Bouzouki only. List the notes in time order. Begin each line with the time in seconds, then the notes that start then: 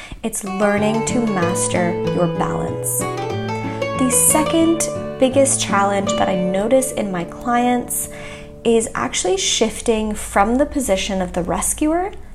0.46 F#4
0.62 G4
0.94 A4
1.27 C#5
1.42 B4
1.75 A4
2.07 B4
3.01 F#4
3.17 G4
3.22 A4
3.30 G4
3.48 A4
3.82 C#5
4.12 B4
4.30 C#5
4.46 D5
6.07 D5